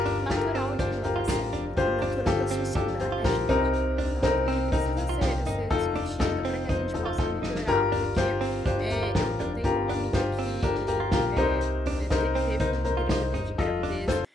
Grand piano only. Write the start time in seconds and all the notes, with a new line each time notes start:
Already playing: G2 F4 G4 A#4
0.30 F4 G4 A4
0.37 A#4
0.78 F4 G4 C5
1.03 F4 G4 A#4
1.28 F4 G4 A#4
1.77 G2 F4 G4 C5
2.26 F4 G4 A4
2.76 F4 G4 A4
3.00 F4 G4 C5
3.24 F4 G4 A#4
3.49 C3 C4 D#4 A#4
4.23 C4 D#4 A#4
4.72 C4 D#4 A#4
4.97 C5 F5
5.21 D5 G5
5.46 A#4 D#5
5.70 D#4 F4 A4
6.20 D#4 F4 A4
6.69 D#4 F4 C5
6.93 D#4 F4 A4
7.18 D#4 F4 A4
7.67 G2 F4 G4 A#4
8.17 F4 G4 C5
8.66 F4 G4 C5
8.91 F4 G4 A#4
9.15 F4 G4 A#4
9.64 G2 F4 G4 A#4
10.14 F4 G4 C5
10.63 F4 G4 A#4
10.88 F4 G4 A#4
11.13 F4 G4 A#4
11.38 C3 D#4 A#4 C5
12.11 D#4 A#4 C5
12.59 D#4 A#4 C5
12.84 D#4 A#4 C5
13.09 D#4 A#4 C5
13.58 F4 A4 D#5
14.08 F4 A4 C5